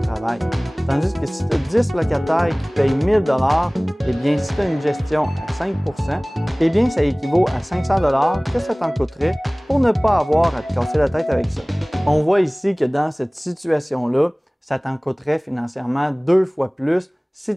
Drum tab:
HH |xxoxxxoxxxoxxxox|xxoxxxoxxxoxxxox|xx-xxx-xxx-xxx-x|xxoxxxoxxxoxxxox|
SH |xxxxxxxxxxxxxxxx|xxxxxxxxxxxxxxxx|----------------|----------------|
CP |----x-------x---|----x--x----x---|----x-------x---|----x-------x---|
SD |----o-------o---|----o-------o---|----o-------o---|----o-------o---|
BD |o---o---o---o---|o---o---o---o---|o---o---o---o---|o---o---o---o---|

HH |xxoxxxoxxxoxxxox|xxoxxxoxxxoxxxox|----------------|
SH |----------------|----------------|----------------|
CP |----x-------x---|----x--x--------|x---------------|
SD |----o-------o---|----o-------oooo|o---------------|
BD |o---o---o---o---|o---o---o---o---|----------------|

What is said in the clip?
travail. Tandis que si tu as 10 locataires qui payent 1000 dollars, eh bien, si tu as une gestion à 5% eh bien, ça équivaut à 500 dollars que ça t'en coûterait pour ne pas avoir à te casser la tête avec ça. On voit ici que dans cette situation-là, ça t'en coûterait financièrement deux fois plus si